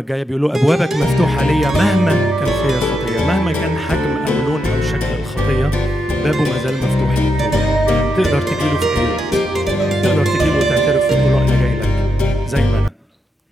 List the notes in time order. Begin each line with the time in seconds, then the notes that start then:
0.55 G#4
0.68 G4
0.91 A#4
1.01 C2 C3 G3 A#3 D#4 G4
1.38 C3 G3 A#3 D#4 G4
1.63 C5
1.69 C#5
1.74 G2 C3 G3 A#3 D#4 G4 D5
2.10 C3 G3 A#3 D#4 F4 G4
2.31 G4
2.45 A1 E3 G3 C#4 E4 A4 C#5
2.69 B4
2.81 E3 G3 C#4 E4 A4
3.07 A4
3.17 E2 E3 G3 C#4 E4 A4
3.54 E3 G3 C#4 D#4 E4 A4
3.89 D2 D3 A3 C4 D4 F#4 A4
4.27 D3 A3 C4 E4 F#4 A4
4.64 A1 D3 A3 C4 F#4 A4
5.01 D3 A3 C4 F#4 A4
5.37 G1 D3 F3 B3 D4 G4
5.72 D3 F3 B3 D4 F4 G4
6.08 D2 D3 F3 B3 D4 G4
6.33 C5
6.45 D3 F3 B3 D4 G4 B4
6.68 C5
6.79 C2 C3 G3 A#3 D#4 G4
7.01 B4
7.16 C3 G3 A#3 D#4 G4
7.39 D5
7.52 G1 C3 G3 A#3 D#4 G4 D#5
7.87 C3 G3 A#3 D#4 G4
8.23 F2 F3 A#3 D#4 F4 A#4 D5
8.47 C5
8.59 F3 A#3 D#4 F4 G4 A#4
8.82 A#4
8.96 D#2 F3 A#3 D#4 F4 A#4
9.18 G#4
9.32 F2 F3 A#3 D#4 F4 G4 A#4
9.55 C5
9.67 G2 D3 F3 B3 D4 F4 G4 D5
9.80 D#5
9.91 F5
10.03 D3 F3 B3 D4 G4 D5
10.26 C5
10.40 D2 D3 F3 B3 D4 G4 D5
10.61 D5
10.76 D3 F3 B3 D4 G4
11.09 C2 C3 G3 D#4 A#4 C5
11.13 A#3 D#4 G4
11.47 C3 G3 A#3 D#4 F4 G4
11.82 G1 C3 G3 A#3 D#4 G4
12.19 C3 G3 A#3 D#4 G4
12.55 G1 D3 F3 A#3 D4 G4